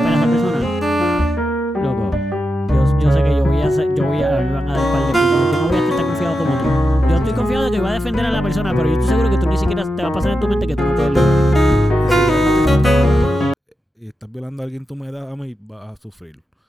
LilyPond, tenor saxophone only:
\new Staff \with { instrumentName = "Tenor saxophone" } { \time 4/4 \key bes \minor \tempo 4 = 160 d'8 bes4 c'8 d'4. r8 | r1 | r1 | r8 cis'4 f'4 f'8 dis'8 cis'8~ |
cis'2.~ cis'8 r8 | r1 | r1 | r4 bes8 c'4 ees'4 r8 |
f'8 ees'4 des'8 ces'8 bes8 des'8. r16 | }